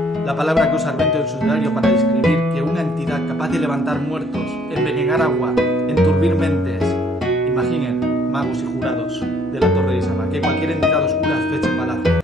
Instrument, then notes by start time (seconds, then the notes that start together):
nylon-string guitar
Already playing: E3 G#4
0.14 G#3
0.56 G#3 B3 E5
0.99 B2 D#5
1.41 A3
1.83 A3 B3 C#5
2.24 E3 B4
2.67 G#4
3.07 B3
3.50 C#4
3.93 B3
4.34 G#3
4.76 B2 F#4
5.17 B3
5.57 B3 D#4 B4
5.97 F#2 A#4
6.39 C#4
6.80 C#4 E4 G#4
7.21 B2 F#4
7.62 B3
8.02 D#4
8.42 E4
8.82 D#4
9.22 B3
9.62 F#2 A4
10.02 B3
10.43 D#4 F#5
10.83 E4 D#5
11.23 D#4
11.63 B3 C5
12.05 E2 B4